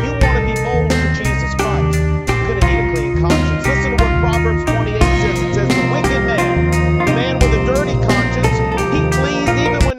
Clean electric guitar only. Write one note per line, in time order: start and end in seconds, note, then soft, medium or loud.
0.00 0.18 G4 medium
0.22 0.82 D#4 medium
0.91 1.21 C4 medium
1.25 1.55 D#4 medium
1.60 1.89 D4 medium
1.94 2.24 D4 medium
2.28 2.58 C4 medium
2.62 3.22 D#4 medium
3.30 3.60 F4 medium
3.64 3.95 D#4 medium
3.98 4.29 F4 medium
4.33 4.63 D#4 medium
4.67 4.97 G4 medium
5.01 5.62 D#4 medium
5.70 6.00 C4 medium
6.05 6.35 A#3 medium
6.39 6.69 C4 medium
6.73 7.03 D#4 medium
7.07 7.37 G4 medium
7.41 8.02 C4 medium
8.10 8.40 C4 medium
8.43 8.74 D#4 medium
8.77 9.08 G4 medium
9.12 9.42 G4 medium
9.46 9.77 D#4 medium
9.81 9.90 D4 medium